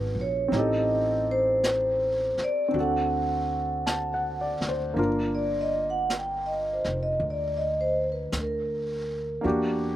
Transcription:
Already playing: upright bass G#1, grand piano B3 D4 F#4 G#4, vibraphone B4
0.15 upright bass A#1
0.21 vibraphone C#5
0.48 upright bass A1, grand piano C4 D#4
0.52 grand piano G4, vibraphone D#5, brush sweep, snare
0.59 grand piano A4
1.31 vibraphone C5
1.64 brush sweep, snare, hi-hat pedal
2.37 muted upright bass stroke, snare
2.44 vibraphone D5
2.68 grand piano C4 D4
2.74 upright bass D2, grand piano F#4, brush sweep
2.79 grand piano A4, vibraphone F#5
3.86 grand piano A5, brush sweep, snare, hi-hat pedal
4.14 grand piano F#5
4.41 grand piano D5
4.61 upright bass D2, snare
4.69 grand piano C5
4.94 upright bass G1, grand piano A#3 D4
4.98 grand piano F4 A#4, brush sweep
5.35 vibraphone D5
5.61 vibraphone D#5
5.90 vibraphone F#5
6.10 brush sweep, snare, hi-hat pedal
6.18 vibraphone G5
6.46 vibraphone D#5
6.73 vibraphone C5
6.84 upright bass F1, snare
7.03 vibraphone D#5
7.20 upright bass D2, brush sweep
7.30 vibraphone D5
7.57 vibraphone D#5
7.81 vibraphone C5
8.12 vibraphone B4
8.32 upright bass D2, brush sweep, snare, hi-hat pedal
8.40 vibraphone A#4
9.41 upright bass E2, grand piano A#3 D4 F#4, brush sweep
9.46 grand piano G4

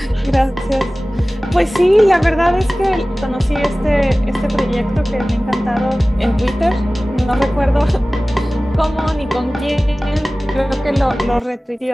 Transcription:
Already playing: string section F3 G#3 C4, synth texture A#3 A#4
0.10 808-style bass F1
0.25 closed hi-hat
0.33 kick, closed hi-hat
0.57 cross-stick
0.72 closed hi-hat
0.81 cross-stick, closed hi-hat
0.96 closed hi-hat
1.04 808-style bass G1
1.19 kick
1.28 closed hi-hat
1.43 cross-stick
1.51 kick, closed hi-hat
1.76 cross-stick, closed hi-hat
1.99 cross-stick
2.14 closed hi-hat
2.22 808-style bass F1, kick, closed hi-hat
2.46 cross-stick
2.60 kick, closed hi-hat
2.70 cross-stick, closed hi-hat
2.84 closed hi-hat
2.93 cross-stick
3.17 closed hi-hat
3.40 808-style bass D#1, kick, closed hi-hat
3.56 cross-stick
3.64 cross-stick, closed hi-hat
3.87 808-style bass F1
4.03 closed hi-hat
4.11 kick, closed hi-hat
4.35 cross-stick
4.50 closed hi-hat
4.59 cross-stick, closed hi-hat
4.73 closed hi-hat
4.82 808-style bass G1
4.96 kick
5.05 closed hi-hat
5.20 cross-stick
5.29 kick, closed hi-hat
5.53 cross-stick, closed hi-hat
5.77 808-style bass G#1, cross-stick
5.91 closed hi-hat
5.99 808-style bass A#1, string section A#2, kick, closed hi-hat
6.24 cross-stick
6.36 string section D4, kick, closed hi-hat
6.48 cross-stick, closed hi-hat
6.63 closed hi-hat
6.71 cross-stick
6.95 closed hi-hat
7.18 808-style bass G#1, kick, closed hi-hat
7.33 cross-stick
7.42 cross-stick, closed hi-hat
7.66 808-style bass A#1
7.80 closed hi-hat
7.89 kick, closed hi-hat
8.13 cross-stick
8.28 closed hi-hat
8.37 cross-stick, closed hi-hat
8.51 closed hi-hat
8.60 808-style bass C2
8.75 kick
8.84 closed hi-hat
8.99 cross-stick
9.07 kick, closed hi-hat
9.31 cross-stick, closed hi-hat
9.55 cross-stick
9.69 closed hi-hat
9.78 808-style bass G1, string section G3, kick, closed hi-hat
10.02 cross-stick
10.16 kick, closed hi-hat
10.25 string section A#3, cross-stick, closed hi-hat
10.40 closed hi-hat
10.49 cross-stick
10.72 closed hi-hat
10.96 808-style bass F1, kick, closed hi-hat
11.11 cross-stick
11.20 cross-stick, closed hi-hat

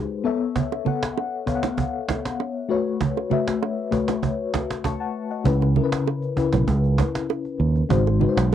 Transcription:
Already playing: fm electric piano G#3 D#4 F#4 G4 G#4 B4 C5
0.24 fm electric piano B3 A4 C#5 E5
0.56 cajon bass, low conga
0.72 high bongo
0.85 fm electric piano B3 A4 C#5 F#5, low conga
1.03 cajon slap
1.18 high bongo
1.46 fm electric piano B3 A4 C#5 F5, cajon bass
1.55 fm electric piano F#5
1.63 cajon slap, low bongo
1.78 cajon bass, low conga
2.09 cajon bass, cajon slap, low bongo
2.25 cajon slap
2.40 high bongo
2.69 fm electric piano A3 F#4 B4 C#5
3.01 cajon bass, low conga
3.17 high bongo
3.30 fm electric piano A3 F#4 B4 E5, low conga
3.47 cajon slap
3.62 high bongo
3.91 fm electric piano A3 F#4 B4 C#5, cajon bass
4.08 cajon slap, low bongo
4.22 cajon bass, low conga
4.54 cajon bass, cajon slap, low bongo
4.70 cajon slap
4.84 fm electric piano A5 C#6, cajon bass, high bongo
5.00 fm electric piano F#5 A5
5.31 fm electric piano D#5 F#5
5.44 fingered electric bass C#2, fm electric piano C#3 C#4 E4 B4, cajon bass, low conga
5.61 cajon slap, high bongo
5.75 fm electric piano C#3 C#4 E4 A#4, low conga
5.84 fm electric piano B4
5.92 cajon slap
6.06 cajon slap, high bongo
6.22 cajon slap
6.36 fm electric piano C#3 C#4 E4 B4, cajon bass
6.53 fingered electric bass B1, cajon slap, low bongo
6.68 fingered electric bass C#2, cajon bass, low conga
6.84 cajon slap
6.98 cajon bass, cajon slap, low bongo
7.15 cajon slap
7.29 cajon slap, high bongo
7.45 cajon slap
7.60 fingered electric bass D#2
7.76 cajon slap
7.89 fingered electric bass G#1, fm electric piano G#3 D#4 F#4 C5, cajon bass, low conga
8.06 cajon slap, high bongo
8.20 fm electric piano G#3 D#4 F#4 B4, low conga
8.29 fm electric piano C5
8.37 fingered electric bass B1, cajon slap

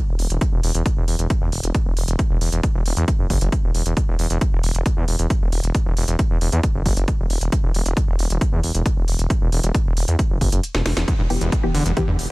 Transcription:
0.08 detuned saw bass E1
0.19 detuned saw bass E1, open hi-hat
0.30 detuned saw bass E1, closed hi-hat
0.41 kick, closed hi-hat
0.52 detuned saw bass E1
0.63 detuned saw bass E1, open hi-hat
0.75 detuned saw bass E1, closed hi-hat
0.86 kick, closed hi-hat
0.97 detuned saw bass E1
1.08 detuned saw bass E1, open hi-hat
1.19 detuned saw bass E1, closed hi-hat
1.30 kick, closed hi-hat
1.41 detuned saw bass E2
1.52 detuned saw bass E1, open hi-hat
1.63 detuned saw bass E1, closed hi-hat
1.75 kick, closed hi-hat
1.86 detuned saw bass E1
1.97 detuned saw bass E1, open hi-hat
2.08 detuned saw bass E1, closed hi-hat
2.19 kick, closed hi-hat
2.30 detuned saw bass E1
2.41 detuned saw bass E1, open hi-hat
2.52 detuned saw bass E1, closed hi-hat
2.63 kick, closed hi-hat
2.75 detuned saw bass E1
2.86 detuned saw bass E1, open hi-hat
2.97 detuned saw bass E2, closed hi-hat
3.08 kick, closed hi-hat
3.19 detuned saw bass F#1
3.30 detuned saw bass F#1, kick, open hi-hat
3.41 detuned saw bass F#1, closed hi-hat
3.52 kick, closed hi-hat
3.64 detuned saw bass E1
3.75 detuned saw bass E1, open hi-hat
3.86 detuned saw bass E1, closed hi-hat
3.97 kick, closed hi-hat
4.08 detuned saw bass E1
4.19 detuned saw bass E1, open hi-hat
4.30 detuned saw bass E1, closed hi-hat
4.41 kick, closed hi-hat
4.52 detuned saw bass E1
4.63 detuned saw bass E1, open hi-hat
4.75 detuned saw bass E1, closed hi-hat
4.86 kick, closed hi-hat
4.97 detuned saw bass E2
5.08 detuned saw bass E1, open hi-hat
5.19 detuned saw bass E1, closed hi-hat
5.30 kick, closed hi-hat
5.41 detuned saw bass E1
5.52 detuned saw bass E1, open hi-hat
5.63 detuned saw bass E1, closed hi-hat
5.75 kick, closed hi-hat
5.86 detuned saw bass E1
5.97 detuned saw bass E1, open hi-hat
6.08 detuned saw bass E1, closed hi-hat
6.19 kick, closed hi-hat
6.30 detuned saw bass E1
6.41 detuned saw bass E1, open hi-hat
6.52 detuned saw bass E2, closed hi-hat
6.63 kick, closed hi-hat
6.75 detuned saw bass F#1
6.86 detuned saw bass F#1, kick, open hi-hat
6.97 detuned saw bass F#1, closed hi-hat
7.08 kick, closed hi-hat
7.19 detuned saw bass E1
7.30 detuned saw bass E1, open hi-hat
7.41 detuned saw bass E1, closed hi-hat
7.52 kick, closed hi-hat
7.63 detuned saw bass E1
7.74 detuned saw bass E1, open hi-hat
7.86 detuned saw bass E1, closed hi-hat
7.97 kick, closed hi-hat
8.08 detuned saw bass E1
8.19 detuned saw bass E1, open hi-hat
8.30 detuned saw bass E1, closed hi-hat
8.41 kick, closed hi-hat
8.52 detuned saw bass E2
8.63 detuned saw bass E1, open hi-hat
8.75 detuned saw bass E1, closed hi-hat
8.86 kick, closed hi-hat
8.97 detuned saw bass E1
9.08 detuned saw bass E1, open hi-hat
9.19 detuned saw bass E1, closed hi-hat
9.30 kick, closed hi-hat
9.41 detuned saw bass E1
9.52 detuned saw bass E1, open hi-hat
9.63 detuned saw bass E1, closed hi-hat
9.75 kick, closed hi-hat
9.86 detuned saw bass E1
9.97 detuned saw bass E1, open hi-hat
10.08 detuned saw bass E2, closed hi-hat
10.19 kick, closed hi-hat
10.30 detuned saw bass F#1
10.41 detuned saw bass F#1, kick, open hi-hat
10.52 detuned saw bass F#1, closed hi-hat
10.63 closed hi-hat
10.74 detuned saw bass E1, snare
10.86 detuned saw bass E1, snare, open hi-hat
10.97 detuned saw bass E1, snare, closed hi-hat
11.08 acid bass E2, kick, closed hi-hat
11.19 detuned saw bass E1, acid bass G2
11.30 detuned saw bass E1, synth stab E3 B3 G4, open hi-hat
11.41 detuned saw bass E1, acid bass E2, closed hi-hat
11.52 kick, closed hi-hat
11.63 detuned saw bass E1, synth stab E3 B3 G4
11.74 detuned saw bass E1, acid bass D3, open hi-hat
11.86 detuned saw bass E1, acid bass E2, closed hi-hat
11.97 acid bass E2, synth stab E3 B3 G4, kick, closed hi-hat
12.08 detuned saw bass E2, acid bass G2
12.19 detuned saw bass E1, open hi-hat

